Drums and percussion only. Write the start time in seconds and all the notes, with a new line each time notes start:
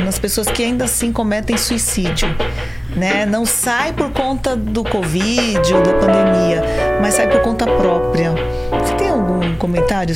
0.13 snare
0.47 snare
0.65 snare
0.82 snare
1.00 hi-hat pedal, high tom
1.52 snare
1.70 snare
1.87 snare
2.05 snare, hi-hat pedal
2.22 snare
2.39 snare
2.57 snare
2.92 kick
3.10 hi-hat pedal, high tom
3.27 high tom
3.45 snare
3.63 mid tom
3.79 mid tom
3.97 mid tom
4.15 snare, hi-hat pedal
4.50 kick
4.67 kick
4.85 snare
5.02 floor tom
5.20 floor tom, hi-hat pedal
5.37 snare
5.55 floor tom
5.72 brush sweep, kick, snare, crash
6.08 kick, crash
6.26 hi-hat pedal
6.61 snare
6.78 brush sweep, kick, snare
7.31 kick, snare, hi-hat pedal
7.66 snare
7.83 brush sweep, kick, snare
8.36 kick, snare, hi-hat pedal
8.72 snare
8.89 brush sweep, kick, snare
9.41 kick, snare, hi-hat pedal